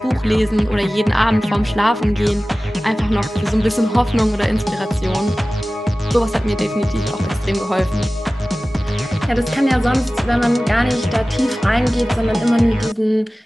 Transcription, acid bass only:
0.11 0.18 G#2 medium
0.23 0.36 G#2 medium
0.34 0.39 G#3 loud
0.58 0.63 G#2 loud
0.71 0.78 G#2 medium
0.83 0.87 F#3 medium
1.07 1.14 G#2 medium
1.19 1.23 G#2 medium
1.30 1.38 G#2 medium
1.43 1.56 G#3 loud
1.55 1.69 A#2 medium
1.67 1.74 G#2 loud
2.03 2.10 G#2 medium
2.15 2.28 G#2 medium
2.27 2.31 G#3 loud
2.51 2.55 G#2 loud
2.63 2.70 G#2 medium
2.75 2.79 F#3 medium
2.99 3.06 G#2 medium
3.12 3.24 G#2 medium
3.23 3.27 G#3 loud
3.36 3.42 F#2 medium
3.47 3.54 G#2 medium
3.60 3.69 G#2 medium
3.95 4.02 G#2 medium
4.08 4.20 G#2 medium
4.19 4.23 G#3 loud
4.43 4.47 G#2 loud
4.55 4.62 G#2 medium
4.67 4.71 F#3 medium
4.91 4.98 G#2 medium
5.03 5.16 G#2 medium
5.15 5.19 G#3 loud
5.27 5.34 F#2 medium
5.39 5.46 G#2 medium
5.51 5.61 G#2 medium
5.87 5.94 G#2 medium
5.99 6.12 G#2 medium
6.11 6.15 G#3 loud
6.35 6.39 G#2 loud
6.47 6.54 G#2 medium
6.59 6.63 F#3 medium
6.83 6.90 G#2 medium
6.95 7.08 G#2 medium
7.07 7.11 G#3 loud
7.19 7.26 F#2 medium
7.31 7.38 G#2 medium
7.43 7.53 G#2 medium
7.79 7.86 G#2 medium
7.91 8.04 G#2 medium
8.03 8.07 G#3 loud
8.27 8.31 G#2 loud
8.39 8.46 G#2 medium
8.51 8.55 F#3 medium
8.75 8.82 G#2 medium
8.87 9.00 G#2 medium
8.99 9.06 D#3 medium
9.11 9.18 G#2 medium
9.23 9.27 G#2 medium
9.35 9.39 G#2 medium
9.46 9.54 D#3 medium
9.71 9.78 G#2 medium
9.83 9.96 G#2 medium
9.95 9.99 G#3 loud
10.18 10.23 G#2 loud
10.31 10.38 G#2 medium
10.43 10.47 F#3 medium
10.67 10.74 G#2 medium
10.79 10.92 G#2 medium
10.91 10.95 G#3 loud
11.03 11.10 F#2 medium
11.15 11.22 G#2 medium
11.27 11.37 G#2 medium
11.63 11.70 G#2 medium
11.75 11.88 G#2 medium
11.87 11.91 G#3 loud
12.11 12.15 G#2 loud
12.23 12.30 G#2 medium
12.35 12.39 F#3 medium
12.59 12.66 G#2 medium
12.71 12.84 G#2 medium
12.83 12.87 G#3 loud

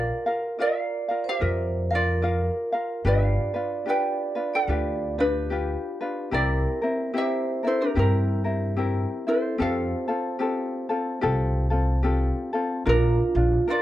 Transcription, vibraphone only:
0.00 0.56 A#4 medium
0.60 1.21 D5 medium
1.24 1.86 C5 medium
1.91 3.01 A#4 medium
3.07 3.84 D5 medium
3.89 4.50 D5 medium
4.54 5.15 D5 medium
5.19 6.29 G4 medium
6.34 7.11 A#4 medium
7.17 7.62 C5 medium
7.65 7.79 A4 medium
7.81 7.96 G4 medium
7.97 9.24 G4 medium
9.28 9.58 A4 medium
9.60 12.01 C5 medium
12.86 13.64 F4 medium
13.69 13.81 A#4 medium

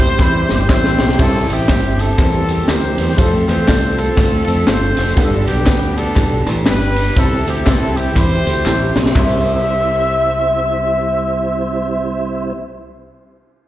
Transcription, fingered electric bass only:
0.00 0.12 D2 medium
0.19 0.45 E2 loud
0.50 0.67 G1 medium
0.69 0.95 A1 medium
1.00 1.16 B1 medium
1.19 1.45 C2 loud
1.50 1.66 A1 medium
1.70 2.12 G1 medium
2.19 2.61 E2 loud
2.69 2.94 D2 loud
2.99 3.16 E2 medium
3.18 3.44 F2 loud
3.48 3.65 E2 medium
3.69 4.11 C2 medium
4.17 4.43 D2 loud
4.48 4.65 F2 medium
4.68 4.93 G1 medium
4.97 5.14 F1 medium
5.17 5.43 G1 loud
5.47 5.64 B1 medium
5.67 6.10 D2 medium
6.17 6.42 B1 loud
6.46 6.64 A1 loud
6.67 7.09 G1 medium
7.17 7.42 C2 loud
7.46 7.63 D2 medium
7.67 8.16 C2 medium
8.16 8.41 E2 medium
8.46 8.63 D2 medium
8.66 8.91 A1 medium
8.96 9.13 B1 medium
9.16 12.52 C2 loud

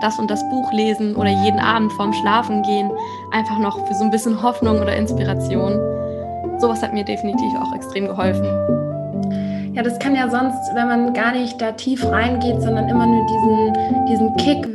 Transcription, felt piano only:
0.00 1.12 G2 soft
0.00 1.18 D3 soft
0.00 0.25 B3 soft
0.00 1.12 G4 soft
0.29 1.13 D4 soft
1.16 4.59 G2 soft
1.59 3.28 E3 soft
2.02 3.71 E4 soft
2.90 4.59 A4 soft
3.75 4.60 G4 soft
4.62 8.17 F2 medium
5.09 6.84 C3 soft
5.53 7.28 A3 soft
6.44 8.18 F4 soft
7.33 8.19 C4 soft
8.21 11.97 G2 soft
8.69 10.51 D3 soft
9.13 11.00 G3 soft
10.06 11.97 D4 soft
11.05 11.98 B3 soft
12.02 14.66 F2 soft
12.47 14.31 C3 soft
12.95 14.34 F3 soft
13.42 14.66 A3 soft
13.89 14.66 C4 soft
14.36 14.66 F3 soft

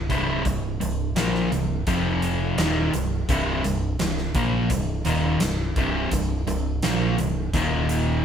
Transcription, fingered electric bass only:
0.10 0.43 C1 medium
0.45 0.78 C1 medium
0.81 1.14 C1 medium
1.16 1.49 A#1 medium
1.52 1.85 C1 medium
1.87 2.54 F1 medium
2.58 2.91 D#1 loud
2.94 3.26 C1 medium
3.29 3.62 C1 medium
3.64 3.97 C1 medium
4.00 4.33 C1 medium
4.35 4.68 A#1 medium
4.70 5.03 C1 medium
5.06 5.39 D#1 loud
5.41 5.74 C1 medium
5.76 6.09 C1 medium
6.12 6.45 C1 medium
6.47 6.80 C1 medium
6.82 7.16 A#1 loud
7.18 7.51 C1 medium
7.53 8.21 D#1 loud

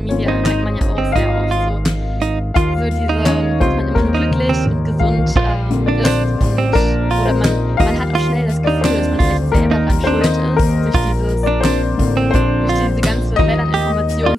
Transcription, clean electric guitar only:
0.28 0.45 D#4 medium
0.46 0.63 D#4 medium
0.98 1.15 C4 medium
1.16 1.49 D#4 medium
1.51 1.68 F4 medium
2.22 2.38 D#4 medium
2.56 2.73 F4 loud
3.09 3.25 D#4 medium
3.26 3.59 D#4 medium
3.62 3.78 F4 medium
4.14 4.30 D#4 medium
4.49 4.65 C4 medium
5.37 5.53 F4 loud
5.88 6.05 D4 medium
6.06 6.22 D4 medium
6.58 6.75 C4 medium
6.75 7.08 D4 medium
7.11 7.27 F4 medium
7.80 7.97 D#4 medium
8.15 8.32 F4 loud
8.67 8.84 D#4 medium
8.85 9.18 D4 medium
9.19 9.36 F4 medium
9.71 9.88 D#4 medium
10.07 10.24 D4 medium
10.95 11.11 F4 loud
11.47 11.64 D4 medium
11.65 11.81 D4 medium
12.17 12.33 C4 medium
12.35 12.68 D4 medium
12.69 12.86 F4 medium
13.39 13.56 D#4 medium
13.74 13.90 G4 loud
14.26 14.35 F4 medium

